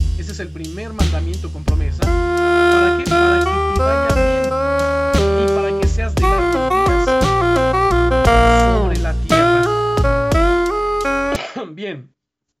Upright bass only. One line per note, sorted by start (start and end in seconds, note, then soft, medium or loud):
0.00 0.95 D#2 medium
0.99 1.64 D#2 medium
1.67 2.00 D#2 medium
2.02 3.02 D#2 medium
3.07 3.72 D#2 medium
3.76 4.07 D#2 medium
4.09 5.09 D#2 medium
5.13 5.78 D#2 medium
5.82 6.17 D#2 medium
6.17 7.17 A#1 medium
7.21 7.86 A#1 medium
7.90 8.22 A#1 medium
8.25 9.25 A#1 medium
9.29 9.94 A#1 medium
9.98 10.32 A#1 medium
10.32 11.32 F1 medium